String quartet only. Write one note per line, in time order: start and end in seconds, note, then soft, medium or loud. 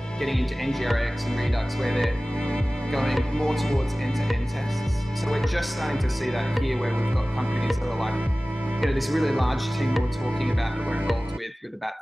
0.00 11.39 G3 medium
0.00 0.34 C4 medium
0.00 1.94 E4 medium
0.00 11.21 A4 medium
0.70 4.87 B3 medium
0.70 5.71 D4 medium
5.11 11.39 E4 medium
5.28 9.40 C4 medium
9.83 11.39 D4 medium
10.98 11.39 B4 medium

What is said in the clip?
getting into NGRX and Redux, where they're going more towards end-to-end tests. So we're just starting to see that here where we've got companies that are like, you know, this really large team we're talking about that we're involved with, with about